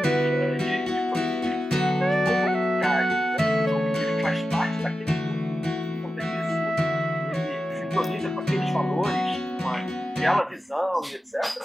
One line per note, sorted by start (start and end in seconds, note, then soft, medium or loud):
0.03 0.60 D3 medium
0.03 0.58 G3 medium
0.03 0.59 B3 medium
0.03 0.59 E4 medium
0.03 0.60 F#4 medium
0.03 0.60 B4 loud
0.59 0.87 G3 medium
0.59 0.87 B3 medium
0.59 0.87 E4 medium
0.59 0.85 F#4 medium
0.86 1.14 B3 soft
0.86 1.15 E4 medium
0.86 1.15 F#4 medium
1.15 1.43 G3 medium
1.15 1.43 B3 medium
1.15 1.42 E4 medium
1.15 1.41 F#4 medium
1.42 1.71 B3 soft
1.42 1.72 E4 medium
1.42 1.71 F#4 medium
1.71 2.27 D3 medium
1.71 2.24 F#3 medium
1.71 2.26 B3 medium
1.71 2.26 F#4 medium
1.71 2.27 A4 medium
2.01 2.49 D5 loud
2.26 2.81 F#3 medium
2.26 2.82 B3 medium
2.26 2.83 F#4 medium
2.26 2.84 A4 medium
2.48 2.56 F#5 medium
2.54 2.83 E5 loud
2.82 3.11 F#3 medium
2.82 3.11 B3 medium
2.82 3.10 F#4 medium
2.82 3.09 A4 medium
2.82 3.36 F#5 loud
3.10 3.39 B3 soft
3.10 3.39 F#4 soft
3.10 3.38 A4 soft
3.38 3.95 D3 medium
3.38 3.93 E3 medium
3.38 3.94 A3 medium
3.38 3.94 C#4 medium
3.38 3.95 A4 medium
3.38 3.65 E5 loud
3.67 4.76 C#5 medium
3.94 4.23 E3 medium
3.94 4.24 A3 medium
3.94 4.22 C#4 medium
3.94 4.21 A4 medium
4.23 4.50 A3 soft
4.23 4.51 C#4 soft
4.23 4.51 A4 medium
4.50 4.79 E3 medium
4.50 4.80 A3 medium
4.50 4.79 C#4 medium
4.50 4.78 A4 medium
4.79 5.07 A3 soft
4.79 5.07 C#4 soft
4.79 5.08 A4 medium
5.07 5.66 D3 medium
5.07 5.62 E3 medium
5.07 5.63 A3 medium
5.07 5.63 E4 medium
5.07 5.65 F#4 medium
5.63 6.19 E3 medium
5.63 6.20 A3 medium
5.63 6.20 E4 medium
5.63 6.22 F#4 medium
6.20 6.49 E3 soft
6.20 6.49 A3 soft
6.20 6.49 E4 soft
6.20 6.47 F#4 medium
6.20 7.34 E5 medium
6.49 6.76 A3 soft
6.49 6.77 E4 soft
6.49 6.77 F#4 soft
6.77 7.37 D3 medium
6.77 7.32 E3 medium
6.77 7.33 A3 medium
6.77 7.34 E4 medium
6.77 7.35 F#4 medium
7.33 7.89 E3 soft
7.33 7.90 A3 soft
7.33 7.91 E4 soft
7.33 7.93 F#4 medium
7.33 8.18 C#5 medium
7.91 8.19 E3 soft
7.91 8.19 A3 soft
7.91 8.19 E4 soft
7.91 8.18 F#4 medium
8.19 8.47 A3 soft
8.19 8.47 E4 soft
8.19 8.47 F#4 soft
8.47 9.08 D3 medium
8.47 9.03 F#3 medium
8.47 9.04 B3 medium
8.47 9.04 C#4 medium
8.47 9.06 F#4 medium
9.03 9.31 F#3 medium
9.03 9.32 B3 medium
9.03 9.32 C#4 medium
9.03 9.31 F#4 medium
9.33 9.59 B3 soft
9.33 9.60 C#4 soft
9.33 9.60 F#4 soft
9.59 9.87 F#3 medium
9.59 9.88 B3 medium
9.59 9.88 C#4 medium
9.59 9.86 F#4 medium
9.88 10.15 B3 soft
9.88 10.15 C#4 soft
9.88 10.16 F#4 soft
10.15 10.42 D3 medium
10.15 10.42 F#3 medium
10.15 10.42 B3 medium
10.15 10.42 C#4 medium
10.15 10.42 F#4 medium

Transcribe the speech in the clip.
é, de, de, de, de, comunicar dentro do jogo, que ele faz parte daquele grupo, por conta disso ele sintoniza com aqueles valores, com aquela visão e etc.,